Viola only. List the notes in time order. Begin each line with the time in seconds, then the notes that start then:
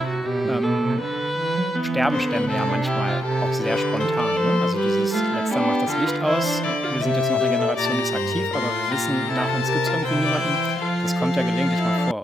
0.07 F#4
0.26 G4
0.63 A4
1.00 B4
1.75 B3
2.50 C4
2.69 D4
2.87 E4
3.06 F4
3.25 G4
4.00 A4
4.75 G4
5.13 F4
5.33 E4
5.51 D4
5.89 F4
6.27 E4
6.46 D4
6.64 E4
6.83 F4
7.02 G4
7.40 G4
7.59 A4
7.77 G4
8.54 F4
9.29 E4
9.48 F4
9.67 G4
9.86 F4
10.06 E4
10.82 F4
11.20 A4
11.40 G4
11.59 F4
11.78 E4
11.97 D4